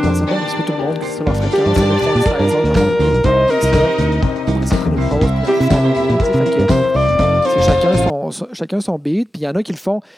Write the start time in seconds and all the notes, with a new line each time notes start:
Already playing: D#3 A#3 D4 G4
0.03 F2 D4 G4 A#4, closed hi-hat, tambourine, low conga
0.17 closed hi-hat
0.28 D#3 A#3 D4 G4 D5, muted clean electric guitar stroke
0.42 D4 G4 A#4
0.53 D4 G4 A#4
0.67 muted clean electric guitar stroke
0.78 D#3 A#3 D4 G4
0.91 muted clean electric guitar stroke
1.02 D4 G4 C5
1.16 muted clean electric guitar stroke
1.26 G1 G3 D4 F4 A#4 D5, kick, crash, tambourine, muted conga
1.42 closed hi-hat
1.51 D4 F4 G4 A#4, closed hi-hat, tambourine
1.66 G2 D4 F4 A#4, closed hi-hat
1.76 G2 G3 D4 F4 G4 A#4, kick, snare, clap, tambourine, high conga
1.90 D4 F4 C5, closed hi-hat
2.01 D4 F4 A#4, closed hi-hat, tambourine, low conga
2.15 A#2, closed hi-hat
2.25 G3 D4 F4 A#4, muted fingered electric bass stroke, muted clean electric guitar stroke, kick, closed hi-hat, tambourine, muted conga
2.39 G2 D4 F4 A#4, closed hi-hat
2.50 D4 F4 A#4, closed hi-hat, muted conga
2.64 D2, muted clean electric guitar stroke, closed hi-hat
2.74 G2 G3 D4 F4 A#4, kick, snare, clap, tambourine, high conga
2.89 muted clean electric guitar stroke, closed hi-hat, high conga
2.99 D2 D4 F4 C5, open hi-hat, tambourine
3.13 B1, muted clean electric guitar stroke, closed hi-hat
3.23 C2 C3 C4 D#4 G4 A#4 C5 D#5, kick, closed hi-hat, tambourine, muted conga
3.48 D#4 G4 A#4, closed hi-hat, tambourine
3.62 C2 D#4 G4 A#4, snare, closed hi-hat
3.73 C3 C4 D#4 A#4, kick, snare, clap, tambourine, high conga
3.87 D#4 G4 C5
3.98 D2 D#4 G4 A#4, closed hi-hat, tambourine, low conga
4.12 muted clean electric guitar stroke, closed hi-hat
4.22 C3 C4 D4 A#4, kick, closed hi-hat, tambourine, muted conga, low conga
4.29 D#4
4.36 muted clean electric guitar stroke, closed hi-hat
4.47 C2 D#4 G4 A#4, closed hi-hat, tambourine, muted conga
4.61 muted clean electric guitar stroke, closed hi-hat
4.71 C3 C4 D#4 A#4, kick, snare, clap, tambourine, high conga
4.86 D#2, muted clean electric guitar stroke, closed hi-hat, high conga
4.95 C2 C3 C4 E4 A#4 C5 E5, open hi-hat, tambourine
5.11 B1, muted clean electric guitar stroke, closed hi-hat
5.21 C2 C4 E4 A#4, kick, closed hi-hat, tambourine, muted conga
5.45 C4 E4 G4 A#4, closed hi-hat, tambourine
5.60 C3 C4 E4 A#4, closed hi-hat
5.70 C3 C4 E4 G4 A4, kick, snare, clap, tambourine, high conga
5.77 A#4
5.84 C4 E4 C5
5.95 C4 E4 A#4, closed hi-hat, tambourine, low conga
6.09 A#2, muted clean electric guitar stroke, closed hi-hat
6.18 C3 C4 E4 A#4, muted fingered electric bass stroke, kick, closed hi-hat, tambourine, muted conga
6.22 A#4
6.33 C3, muted clean electric guitar stroke, closed hi-hat
6.45 C4 E4 A#4, closed hi-hat, muted conga
6.59 G2, closed hi-hat
6.69 C3 C4 E4 A#4 C5, kick, snare, clap, tambourine, high conga
6.83 muted clean electric guitar stroke, closed hi-hat, high conga
6.94 C2 C4 E4 C5 D5, open hi-hat, tambourine
7.08 E1, muted clean electric guitar stroke, closed hi-hat
7.17 F1 F3 C4 D#4 F4 A4 F5, kick, closed hi-hat, tambourine
7.34 closed hi-hat
7.42 C4 D#4 C5, closed hi-hat, tambourine
7.46 A4
7.58 F1 C4 D#4 A4, snare, closed hi-hat
7.66 F3 C4 D#4 A4, kick, snare, clap, tambourine, high conga
7.83 C4 D#4 C5, closed hi-hat
7.93 A1 C4 D#4 A4, closed hi-hat, tambourine, low conga